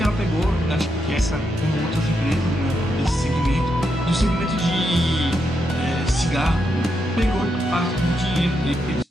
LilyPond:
<<
  \new Staff \with { instrumentName = "Lead electric guitar" } { \time 4/4 \key e \major \tempo 4 = 80 r1 | b'4 e''4 fis''4 r8 fis''8 | gis''4. fis''8 fis''4. r8 | }
  \new Staff \with { instrumentName = "Distorted electric guitar" } { \clef bass \time 4/4 \key e \major <a, e a>8 <a, e a>16 <e a>16 <a, e a>4~ <a, e a>16 <e a>16 <a, e a>8 <a, e a>8 <a, e a>16 <e a>16 | <e, b, e>8 <e, b, e>16 <b, e>16 <e, b, e>4~ <e, b, e>16 <b, e>16 <e, b, e>8 <e, b, e>8 <e, b, e>16 <b, e>16 | <b, fis b>8 <b, fis b>16 <fis b>16 <b, fis b>4~ <b, fis b>16 <fis b>16 <b, fis b>8 <b, fis b>8 <b, fis b>16 <fis b>16 | }
  \new Staff \with { instrumentName = "Picked electric bass" } { \clef bass \time 4/4 \key e \major a,,8 e,2 a,,8 fis,,4 | e,,8 b,,2 e,,8 e,,4 | b,,8 fis,2 b,,8 cis,4 | }
  \new DrumStaff \with { instrumentName = "Drums" } \drummode { \time 4/4 <bd cymr>8 <bd cymr>8 <cymr sn>8 <bd cymr>8 cymr16 sn16 cymr8 <cymr sn>8 cymr8 | <cymc bd>8 <bd cymr>8 <cymr sn>8 <bd cymr>8 cymr16 sn16 cymr8 <cymr sn>8 cymr8 | <bd cymr>8 <bd cymr>8 <cymr sn>8 <bd cymr>8 cymr16 sn16 cymr8 <cymr sn>8 cymr8 | }
>>